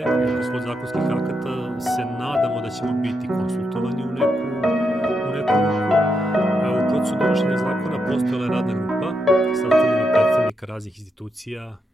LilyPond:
<<
  \new Staff \with { instrumentName = "Upright piano" } { \time 3/4 \key b \major \tempo 4 = 70 << { b'2 fis''8 e''8 | r4. cis''8 dis''8 dis''8 | fis''8 e''8 dis''4 b'8. r16 | r4. cis''8 dis''8 dis''8 | } \\ { dis'2 r4 | r2. | b'4. r4. | r2. | } >> }
  \new Staff \with { instrumentName = "Upright piano" } { \clef bass \time 3/4 \key b \major b,4 <dis fis b>2 | b,8 fis8 ais8 dis'8 ais8 fis'8 | gis,8 dis8 fis8 b8 fis8 dis'8 | b,8 fis8 dis'8 fis'8 dis'8 ais'8 | }
>>